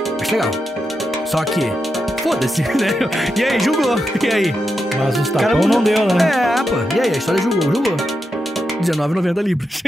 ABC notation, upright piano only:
X:1
M:4/4
L:1/16
Q:"Swing 16ths" 1/4=127
K:Ebmix
V:1 name="Upright piano"
[B,EGd]3 [B,EGd] z2 [B,EGd]2 [B,EGd]2 z2 [B,EGd] [B,EGd] [B,EGd] z | [B,FAd]3 [B,FAd] z2 [B,FAd]2 [B,FAd]2 [B,FAf]3 [B,FAc]3 | [A,EGc]3 [A,EGc] z2 [A,EGc]2 [A,EGc]2 [A,EGf]3 [B,FAB]3 | [B,FAd]3 [B,FAd] z2 [B,FAd]2 [B,FAd]2 [B,FAf]3 [B,FAB]3 |
[B,EGd]3 [B,EGd] z2 [B,EGd]2 [B,EGd]2 z6 |]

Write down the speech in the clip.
Acho legal. Só que, foda-se, né? E aí, julgou. E aí? Mas uns O cara tapão morreu. não deu, né? É, pô. E aí, a história julgou, julgou. R$19,90 libras.